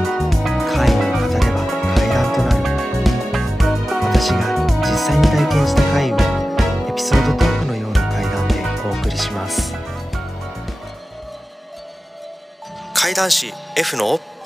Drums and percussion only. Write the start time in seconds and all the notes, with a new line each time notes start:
0.05 closed hi-hat
0.20 closed hi-hat
0.32 kick, closed hi-hat
0.47 closed hi-hat
0.60 closed hi-hat
0.76 closed hi-hat
0.87 kick, snare
1.02 closed hi-hat
1.15 open hi-hat
1.30 closed hi-hat
1.42 kick, closed hi-hat
1.57 snare, closed hi-hat
1.69 closed hi-hat
1.83 closed hi-hat
1.97 kick, snare
2.11 closed hi-hat
2.24 closed hi-hat
2.39 closed hi-hat
2.51 kick, closed hi-hat
2.66 closed hi-hat
2.78 closed hi-hat
2.94 closed hi-hat
3.06 kick, snare
3.21 closed hi-hat
3.34 open hi-hat
3.47 closed hi-hat
3.60 kick, closed hi-hat
3.75 closed hi-hat
3.88 closed hi-hat
4.02 closed hi-hat
4.15 kick, snare
4.29 closed hi-hat
4.41 closed hi-hat
4.56 closed hi-hat
4.69 kick, closed hi-hat
4.83 closed hi-hat
4.96 closed hi-hat
5.12 closed hi-hat
5.24 kick, snare
5.37 closed hi-hat
5.50 open hi-hat
5.65 closed hi-hat
5.77 kick, snare, crash
6.19 kick, snare
6.59 kick, snare
7.13 kick, snare
7.41 kick, snare, crash
7.95 kick, closed hi-hat
8.11 closed hi-hat
8.23 closed hi-hat
8.37 closed hi-hat
8.50 kick, snare
8.64 closed hi-hat
8.77 closed hi-hat
8.91 closed hi-hat
9.04 kick, closed hi-hat
9.18 closed hi-hat
9.30 closed hi-hat
9.46 closed hi-hat
9.58 kick, snare
9.72 closed hi-hat
9.85 open hi-hat
9.99 closed hi-hat
10.13 kick, closed hi-hat
10.29 closed hi-hat
10.41 closed hi-hat
10.55 closed hi-hat
10.68 kick, snare
10.82 closed hi-hat
10.94 closed hi-hat
11.10 closed hi-hat
11.22 kick, closed hi-hat
11.36 closed hi-hat
11.50 closed hi-hat
11.65 closed hi-hat
11.78 kick, snare
11.91 closed hi-hat
12.04 open hi-hat
12.18 closed hi-hat